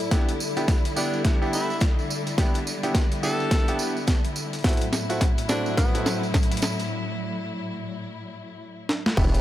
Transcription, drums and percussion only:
0.00 closed hi-hat, tambourine
0.11 kick, snare, closed hi-hat, tambourine
0.29 closed hi-hat, tambourine
0.40 tambourine
0.57 closed hi-hat, tambourine
0.68 kick, snare, closed hi-hat, tambourine
0.85 closed hi-hat, tambourine
0.96 tambourine
1.14 tambourine
1.24 kick, snare, closed hi-hat, tambourine
1.42 tambourine
1.53 tambourine
1.70 tambourine
1.80 kick, snare, closed hi-hat, tambourine
1.99 tambourine
2.10 tambourine
2.27 closed hi-hat, tambourine
2.38 kick, snare, closed hi-hat, tambourine
2.54 closed hi-hat, tambourine
2.67 tambourine
2.83 closed hi-hat, tambourine
2.95 kick, snare, closed hi-hat, tambourine
3.12 closed hi-hat, tambourine
3.23 tambourine
3.40 tambourine
3.51 kick, snare, closed hi-hat, tambourine
3.68 closed hi-hat, tambourine
3.79 tambourine
3.97 tambourine
4.07 kick, snare, closed hi-hat, tambourine
4.24 closed hi-hat, tambourine
4.36 tambourine
4.53 closed hi-hat, tambourine
4.55 closed hi-hat
4.59 closed hi-hat
4.61 closed hi-hat
4.62 kick, snare, closed hi-hat, tambourine
4.64 closed hi-hat
4.69 closed hi-hat
4.73 closed hi-hat
4.77 closed hi-hat, tambourine
4.81 closed hi-hat
4.93 snare, tambourine
5.10 closed hi-hat, tambourine
5.21 kick, snare, closed hi-hat, tambourine
5.38 closed hi-hat, tambourine
5.49 snare, tambourine
5.66 tambourine
5.78 kick, snare, closed hi-hat, tambourine
5.95 closed hi-hat, tambourine
6.06 snare, tambourine
6.23 tambourine
6.34 kick, snare, closed hi-hat, tambourine
6.43 closed hi-hat
6.51 closed hi-hat, tambourine
6.57 closed hi-hat
6.62 snare, tambourine
6.79 closed hi-hat, tambourine
8.89 snare
9.06 snare
9.17 kick, crash, tambourine
9.34 closed hi-hat, tambourine

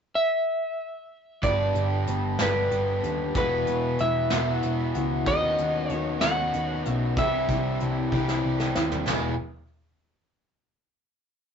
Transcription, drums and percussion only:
1.43 kick, closed hi-hat
1.75 closed hi-hat
2.07 closed hi-hat
2.39 snare, closed hi-hat
2.71 closed hi-hat
3.03 closed hi-hat
3.35 kick, closed hi-hat
3.67 closed hi-hat
3.99 closed hi-hat
4.30 snare, closed hi-hat
4.62 closed hi-hat
4.94 closed hi-hat
5.26 kick, closed hi-hat
5.58 closed hi-hat
5.89 closed hi-hat
6.21 snare, closed hi-hat
6.53 closed hi-hat
6.85 closed hi-hat
7.17 kick, closed hi-hat
7.49 kick, closed hi-hat
7.80 closed hi-hat
8.12 kick
8.29 snare
8.60 snare
8.75 snare
8.92 floor tom
9.07 snare, floor tom, china

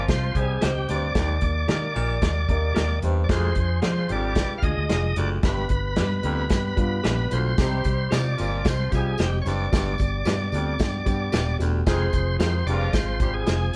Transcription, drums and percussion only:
0.08 kick, snare, closed hi-hat
0.35 kick, closed hi-hat
0.61 snare, closed hi-hat
0.88 snare, closed hi-hat
1.15 kick, snare, closed hi-hat
1.41 kick, closed hi-hat
1.68 snare, closed hi-hat
1.96 closed hi-hat
2.22 kick, snare, closed hi-hat
2.49 kick, closed hi-hat
2.76 snare, closed hi-hat
3.02 closed hi-hat
3.29 kick, snare, closed hi-hat
3.55 kick, closed hi-hat
3.82 snare, closed hi-hat
4.09 closed hi-hat
4.35 kick, snare, closed hi-hat
4.62 kick, closed hi-hat
4.89 snare, closed hi-hat
5.16 snare, closed hi-hat
5.43 kick, snare, closed hi-hat
5.69 kick, closed hi-hat
5.96 snare, closed hi-hat
6.23 closed hi-hat
6.49 kick, snare, closed hi-hat
6.77 kick, closed hi-hat
7.04 snare, closed hi-hat
7.31 closed hi-hat
7.58 kick, snare, closed hi-hat, tambourine
7.84 kick, closed hi-hat, tambourine
8.11 snare, closed hi-hat, tambourine
8.38 closed hi-hat, tambourine
8.65 kick, snare, closed hi-hat, tambourine
8.92 kick, closed hi-hat, tambourine
9.18 snare, closed hi-hat, tambourine
9.46 snare, closed hi-hat, tambourine
9.73 kick, snare, closed hi-hat, tambourine
9.98 kick, closed hi-hat, tambourine
10.25 snare, closed hi-hat, tambourine
10.52 closed hi-hat, tambourine
10.79 kick, snare, closed hi-hat, tambourine
11.06 kick, closed hi-hat, tambourine
11.32 snare, closed hi-hat, tambourine
11.60 snare, closed hi-hat, tambourine
11.86 kick, snare, closed hi-hat, tambourine
12.13 kick, closed hi-hat, tambourine
12.40 snare, closed hi-hat, tambourine
12.67 closed hi-hat, tambourine
12.93 kick, snare, closed hi-hat, tambourine
13.20 kick, closed hi-hat, tambourine
13.46 snare, closed hi-hat, tambourine

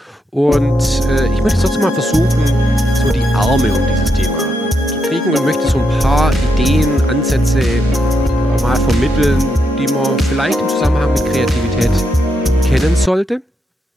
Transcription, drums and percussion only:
0.53 shaker
0.85 shaker
1.01 shaker
1.17 shaker
1.50 shaker
1.66 shaker
1.82 shaker
2.14 shaker
2.30 shaker
2.46 shaker
2.79 shaker
2.95 shaker
3.11 shaker
3.43 shaker
3.59 shaker
3.75 shaker
4.07 kick, shaker
4.23 shaker
4.39 shaker
4.71 kick, shaker
4.88 shaker
5.04 shaker
5.36 shaker
5.53 shaker
5.68 kick, shaker
6.01 shaker
6.18 shaker
6.32 kick, snare, shaker
6.66 shaker
6.82 shaker
6.97 kick, shaker
7.30 shaker
7.47 shaker
7.61 kick, snare, shaker
7.95 shaker
8.11 shaker
8.26 kick, shaker
8.59 shaker
8.75 shaker
8.90 kick, snare, shaker
9.23 shaker
9.40 shaker
9.55 kick, shaker
9.88 shaker
10.05 shaker
10.20 kick, snare, shaker
10.52 shaker
10.69 shaker
10.84 kick, shaker
11.17 shaker
11.33 shaker
11.49 kick, snare, shaker
11.82 shaker
11.98 shaker
12.13 kick, shaker
12.46 shaker
12.63 shaker
12.78 kick, snare, shaker

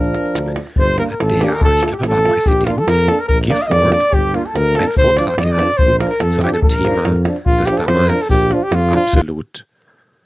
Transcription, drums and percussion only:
0.04 davul high
0.14 davul high
0.26 davul high
0.35 davul high
0.46 davul high
0.56 davul high
0.67 davul high
0.76 davul low
0.98 davul high
1.10 davul high
1.20 davul high
1.41 davul high
1.52 davul high
1.61 davul low
1.83 davul high
1.94 davul high
2.03 davul high
2.25 davul high
2.36 davul high
2.46 davul low
2.67 davul high
2.78 davul high
2.88 davul high
3.08 davul high
3.19 davul high
3.29 davul low
3.41 davul high
3.50 davul high
3.62 davul high
3.71 davul high
3.82 davul high
3.92 davul high
4.12 davul low
4.34 davul high
4.46 davul high
4.56 davul high
4.75 davul high
4.87 davul high
4.97 davul low
5.17 davul high
5.29 davul high
5.38 davul high
5.59 davul high
5.70 davul high
5.79 davul low
6.01 davul high
6.11 davul high
6.20 davul high
6.41 davul high
6.54 davul high
6.62 davul low
6.74 davul high
6.85 davul high
6.96 davul high
7.05 davul high
7.16 davul high
7.25 davul high
7.36 davul high
7.46 davul low
7.67 davul high
7.88 davul high
8.10 davul high
8.21 davul high
8.30 davul low
8.51 davul high
8.72 davul high
8.93 davul high
9.04 davul high
9.13 davul low

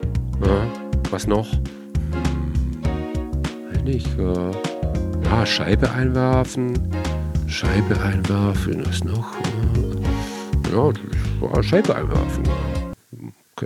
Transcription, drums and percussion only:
0.03 kick
0.15 kick, closed hi-hat
0.33 closed hi-hat
0.45 kick, closed hi-hat
0.75 closed hi-hat
0.93 kick, closed hi-hat
1.05 snare, clap, closed hi-hat
1.35 closed hi-hat
1.53 kick, closed hi-hat
1.65 snare, closed hi-hat
1.95 kick, closed hi-hat
2.13 closed hi-hat
2.25 snare, clap, closed hi-hat
2.55 kick, open hi-hat
2.73 closed hi-hat
2.85 kick, closed hi-hat
3.15 kick, closed hi-hat
3.33 closed hi-hat
3.45 snare, clap, closed hi-hat
3.75 kick, closed hi-hat
3.93 closed hi-hat
4.05 snare, closed hi-hat
4.35 closed hi-hat
4.53 closed hi-hat
4.65 snare, clap, closed hi-hat
4.83 kick
4.95 kick, open hi-hat
5.13 closed hi-hat
5.25 kick, closed hi-hat
5.55 closed hi-hat
5.73 kick, closed hi-hat
5.85 snare, clap, closed hi-hat
6.15 open hi-hat
6.33 kick, closed hi-hat
6.45 snare, closed hi-hat
6.75 kick, closed hi-hat
6.93 closed hi-hat
7.05 snare, clap, closed hi-hat
7.35 kick, open hi-hat
7.53 closed hi-hat
7.65 kick, closed hi-hat, crash
7.95 kick, closed hi-hat
8.13 closed hi-hat
8.25 snare, clap, closed hi-hat
8.55 kick, closed hi-hat
8.73 closed hi-hat
8.85 snare, closed hi-hat
9.15 closed hi-hat
9.33 closed hi-hat
9.45 snare, clap, closed hi-hat
9.63 kick
9.75 kick, open hi-hat
9.93 closed hi-hat
10.05 kick, closed hi-hat
10.35 closed hi-hat
10.53 kick, closed hi-hat
10.65 snare, clap, closed hi-hat
10.95 closed hi-hat
11.13 kick, closed hi-hat
11.25 snare, closed hi-hat
11.55 kick, closed hi-hat
11.73 closed hi-hat
11.85 snare, clap, closed hi-hat
12.15 kick, open hi-hat
12.33 closed hi-hat
12.45 kick, closed hi-hat, tambourine
12.75 kick, closed hi-hat, tambourine

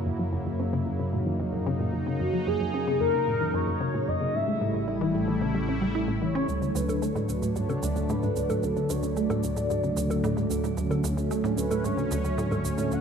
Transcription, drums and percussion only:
6.49 shaker
6.62 shaker
6.76 shaker
6.89 low bongo, shaker
7.03 shaker
7.16 shaker
7.29 shaker
7.43 shaker
7.56 shaker
7.70 low bongo, shaker
7.83 shaker
7.96 shaker
8.09 shaker
8.23 shaker
8.36 shaker
8.50 low bongo, shaker
8.63 shaker
8.76 shaker
8.90 shaker
9.03 shaker
9.17 shaker
9.30 low bongo, shaker
9.43 shaker
9.57 shaker
9.70 shaker
9.83 shaker
9.97 shaker
10.11 low bongo, shaker
10.24 shaker
10.37 shaker
10.51 shaker
10.64 shaker
10.77 shaker
10.91 low bongo, shaker
11.04 shaker
11.18 shaker
11.31 shaker
11.45 shaker
11.58 shaker
11.71 low bongo, shaker
11.85 shaker
11.98 shaker
12.11 shaker
12.25 shaker
12.38 shaker
12.52 low bongo, shaker
12.65 shaker
12.78 shaker
12.92 shaker

